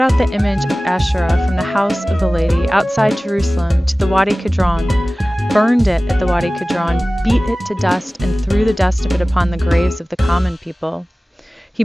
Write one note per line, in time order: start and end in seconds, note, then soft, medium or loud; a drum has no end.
0.09 0.26 C#2 loud
0.09 0.30 B3 medium
0.09 0.30 E4 medium
0.09 0.31 G#4 medium
0.09 0.23 B5 loud
0.09 kick loud
0.09 closed hi-hat loud
0.09 cowbell medium
0.09 muted conga medium
0.27 closed hi-hat soft
0.38 0.47 C#3 soft
0.38 1.25 G#5 loud
0.38 muted clean electric guitar stroke soft
0.38 kick loud
0.38 closed hi-hat medium
0.38 muted conga medium
0.56 0.68 C#3 loud
0.56 0.67 B3 medium
0.56 0.68 E4 medium
0.56 0.68 G#4 medium
0.56 closed hi-hat soft
0.68 0.89 B3 medium
0.68 0.90 E4 medium
0.68 0.90 G#4 medium
0.68 snare loud
0.68 closed hi-hat medium
0.68 cowbell medium
0.68 high conga medium
0.88 closed hi-hat soft
0.98 1.26 C#2 medium
0.98 muted clean electric guitar stroke soft
0.98 kick medium
0.98 open hi-hat medium
0.98 low conga medium
1.16 1.27 B3 soft
1.16 1.28 E4 medium
1.16 1.28 G#4 medium
1.16 closed hi-hat soft
1.28 1.56 C#2 medium
1.28 1.49 B3 medium
1.28 1.47 E4 medium
1.28 1.46 G#4 loud
1.28 1.57 F#5 loud
1.28 kick medium
1.28 closed hi-hat medium
1.28 cowbell medium
1.28 muted conga soft
1.47 muted clean electric guitar stroke soft
1.47 closed hi-hat soft
1.57 1.75 B3 medium
1.57 1.75 E4 medium
1.57 1.75 G#4 medium
1.57 2.17 E5 loud
1.57 closed hi-hat medium
1.57 muted conga medium
1.57 low conga medium
1.76 muted clean electric guitar stroke soft
1.76 closed hi-hat soft
1.88 muted clean electric guitar stroke medium
1.88 snare loud
1.88 closed hi-hat medium
1.88 cowbell medium
1.88 high conga medium
2.07 2.18 E2 medium
2.07 2.18 B3 medium
2.07 2.18 E4 medium
2.07 2.20 A#4 medium
2.07 closed hi-hat medium
2.17 2.36 A#1 medium
2.17 2.45 D#5 loud
2.17 muted clean electric guitar stroke soft
2.17 closed hi-hat medium
2.17 high conga medium
2.37 2.48 B1 medium
2.37 muted clean electric guitar stroke soft
2.37 closed hi-hat soft
2.48 2.66 C#2 loud
2.48 2.69 B3 medium
2.48 2.68 E4 medium
2.48 2.66 G#4 medium
2.48 3.65 C#5 medium
2.48 kick loud
2.48 closed hi-hat loud
2.48 cowbell medium
2.48 muted conga medium
2.68 muted clean electric guitar stroke soft
2.68 closed hi-hat soft
2.80 2.87 C#3 medium
2.80 muted clean electric guitar stroke soft
2.80 closed hi-hat medium
2.80 muted conga medium
2.97 3.08 C#3 loud
2.97 3.10 B3 soft
2.97 3.09 E4 medium
2.97 3.09 G#4 medium
2.97 closed hi-hat soft
3.09 snare loud
3.09 closed hi-hat medium
3.09 cowbell medium
3.09 high conga medium
3.27 muted clean electric guitar stroke soft
3.27 closed hi-hat soft
3.38 3.66 C#2 medium
3.38 3.60 B3 medium
3.38 3.59 E4 medium
3.38 3.58 G#4 medium
3.38 open hi-hat medium
3.38 low conga medium
3.59 muted clean electric guitar stroke soft
3.59 closed hi-hat soft
3.70 3.97 C#2 loud
3.70 kick loud
3.70 closed hi-hat medium
3.70 cowbell medium
3.88 muted clean electric guitar stroke soft
3.88 closed hi-hat soft
3.99 4.20 B3 medium
3.99 4.18 E4 medium
3.99 4.17 G#4 loud
3.99 kick medium
3.99 closed hi-hat medium
3.99 muted conga soft
4.18 muted clean electric guitar stroke soft
4.18 closed hi-hat medium
4.30 muted clean electric guitar stroke soft
4.30 snare loud
4.30 closed hi-hat medium
4.30 cowbell medium
4.30 high conga medium
4.47 4.59 E2 medium
4.47 muted clean electric guitar stroke soft
4.47 closed hi-hat medium
4.60 4.76 E1 medium
4.60 kick medium
4.60 closed hi-hat medium
4.60 high conga medium
4.77 4.89 F#1 medium
4.77 4.88 B3 medium
4.77 4.90 E4 medium
4.77 4.89 G#4 medium
4.77 closed hi-hat soft
4.88 5.06 G#1 loud
4.88 5.10 B3 medium
4.88 5.10 F#4 medium
4.88 5.10 G#4 medium
4.88 5.02 B5 loud
4.88 kick loud
4.88 closed hi-hat loud
4.88 cowbell medium
4.88 muted conga medium
5.08 closed hi-hat soft
5.18 5.27 G#2 soft
5.18 5.75 G#5 loud
5.18 muted clean electric guitar stroke soft
5.18 kick medium
5.18 closed hi-hat medium
5.18 muted conga medium
5.38 5.49 G#2 loud
5.38 5.49 B3 soft
5.38 5.49 F#4 medium
5.38 5.49 G#4 medium
5.38 closed hi-hat soft
5.50 5.70 B3 medium
5.50 5.71 F#4 medium
5.50 5.71 G#4 loud
5.50 snare loud
5.50 closed hi-hat medium
5.50 cowbell medium
5.50 high conga medium
5.68 closed hi-hat soft
5.79 6.07 G#1 medium
5.79 muted clean electric guitar stroke soft
5.79 kick loud
5.79 open hi-hat medium
5.79 low conga medium
5.98 6.08 B3 medium
5.98 6.09 F#4 medium
5.98 6.09 G#4 medium
5.98 closed hi-hat medium
6.09 6.37 G#1 loud
6.09 6.30 B3 medium
6.09 6.28 F#4 loud
6.09 6.27 G#4 medium
6.09 6.17 F#5 medium
6.09 kick medium
6.09 closed hi-hat loud
6.09 cowbell medium
6.27 6.32 F#5 medium
6.27 muted clean electric guitar stroke soft
6.27 closed hi-hat soft
6.39 6.57 B3 medium
6.39 6.57 F#4 medium
6.39 6.56 G#4 medium
6.39 6.90 G#5 loud
6.39 closed hi-hat medium
6.39 muted conga soft
6.39 low conga medium
6.57 muted clean electric guitar stroke soft
6.57 closed hi-hat medium
6.69 muted clean electric guitar stroke medium
6.69 snare loud
6.69 closed hi-hat medium
6.69 cowbell medium
6.69 high conga medium
6.87 6.99 B1 medium
6.87 6.99 B3 medium
6.87 7.00 F#4 medium
6.87 7.01 A#4 medium
6.87 7.00 F#5 medium
6.87 closed hi-hat soft
6.99 7.16 E1 medium
6.99 7.32 F#5 medium
6.99 muted clean electric guitar stroke soft
6.99 closed hi-hat medium
6.99 high conga medium
7.18 7.29 F#1 medium
7.18 muted clean electric guitar stroke soft
7.18 closed hi-hat soft
7.28 7.46 G#1 loud
7.28 7.49 B3 medium
7.28 7.47 F#4 loud
7.28 7.46 G#4 medium
7.28 7.91 B5 loud
7.28 kick loud
7.28 closed hi-hat loud
7.28 cowbell medium
7.28 muted conga medium
7.47 muted clean electric guitar stroke soft
7.47 closed hi-hat soft
7.59 7.68 G#2 soft
7.59 muted clean electric guitar stroke soft
7.59 closed hi-hat medium
7.59 muted conga medium
7.77 7.89 G#2 loud
7.77 7.90 B3 medium
7.77 7.89 F#4 medium
7.77 7.89 G#4 medium
7.77 closed hi-hat soft
7.89 snare loud
7.89 closed hi-hat medium
7.89 cowbell medium
7.89 high conga medium
8.09 muted clean electric guitar stroke soft
8.09 snare soft
8.09 closed hi-hat soft
8.19 8.48 G#1 medium
8.19 8.40 B3 medium
8.19 8.38 F#4 medium
8.19 8.37 G#4 medium
8.19 open hi-hat medium
8.19 low conga medium
8.38 muted clean electric guitar stroke soft
8.38 closed hi-hat medium
8.50 8.67 G#1 medium
8.50 8.71 B3 medium
8.50 8.71 F#4 loud
8.50 8.72 G#4 medium
8.50 kick medium
8.50 closed hi-hat loud
8.50 cowbell medium
8.50 muted conga soft
8.68 snare soft
8.68 closed hi-hat soft
8.80 8.97 B1 medium
8.80 muted clean electric guitar stroke soft
8.80 kick medium
8.80 closed hi-hat medium
8.80 muted conga medium
8.98 9.10 G#1 medium
8.98 9.10 B3 medium
8.98 9.10 F#4 medium
8.98 9.10 G#4 medium
8.98 closed hi-hat medium
9.10 9.27 B1 loud
9.10 muted clean electric guitar stroke soft
9.10 snare loud
9.10 closed hi-hat medium
9.10 cowbell medium
9.10 high conga medium
9.28 9.40 B1 loud
9.28 muted clean electric guitar stroke soft
9.28 closed hi-hat medium
9.40 kick medium
9.40 closed hi-hat medium
9.40 high conga medium
9.59 9.70 C#2 medium
9.59 9.69 B3 medium
9.59 9.71 F#4 medium
9.59 9.71 G#4 medium
9.59 closed hi-hat soft
9.70 9.90 C#2 loud
9.70 9.91 B3 medium
9.70 9.92 E4 medium
9.70 9.92 G#4 medium
9.70 9.90 E6 medium
9.70 kick loud
9.70 snare loud
9.70 cowbell medium
9.70 muted conga medium
10.19 10.47 C#2 loud
10.19 10.35 B3 medium
10.19 10.35 E4 medium
10.19 10.36 G#4 medium
10.19 10.48 E6 medium
10.19 kick loud
10.19 crash medium
10.19 cowbell medium
10.19 muted conga medium